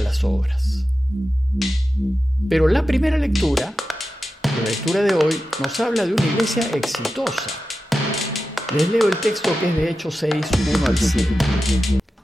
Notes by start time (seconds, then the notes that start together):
Already playing: C2
1.62 open hi-hat
3.35 open hi-hat
3.57 kick, closed hi-hat
3.79 finger snap, closed hi-hat
3.90 finger snap
4.01 closed hi-hat
4.23 closed hi-hat
4.44 snare, closed hi-hat
4.66 closed hi-hat
4.70 closed hi-hat
4.73 closed hi-hat
4.77 closed hi-hat
4.88 closed hi-hat
5.09 finger snap, kick, closed hi-hat
5.21 finger snap
5.31 closed hi-hat
5.53 finger snap, closed hi-hat
5.64 finger snap
5.74 closed hi-hat
5.96 closed hi-hat
6.18 snare, closed hi-hat
6.40 finger snap, closed hi-hat
6.43 closed hi-hat
6.47 closed hi-hat
6.51 closed hi-hat
6.61 closed hi-hat
6.73 kick
6.83 kick, closed hi-hat
6.95 finger snap
7.05 kick, closed hi-hat
7.27 finger snap, closed hi-hat
7.38 finger snap
7.48 closed hi-hat
7.70 closed hi-hat
7.92 snare, closed hi-hat
8.14 closed hi-hat
8.18 closed hi-hat
8.21 closed hi-hat
8.25 closed hi-hat
8.36 closed hi-hat
8.57 finger snap, kick, closed hi-hat
8.69 finger snap
8.79 closed hi-hat
9.01 finger snap, closed hi-hat
9.12 finger snap
9.23 closed hi-hat
9.44 snare, closed hi-hat
10.31 high tom
10.43 mid tom
10.53 C2, kick, closed hi-hat, crash
10.75 finger snap, closed hi-hat
10.86 finger snap
10.97 closed hi-hat
11.18 closed hi-hat
11.40 C2, snare, closed hi-hat
11.62 closed hi-hat
11.66 closed hi-hat
11.69 closed hi-hat
11.73 closed hi-hat
11.83 closed hi-hat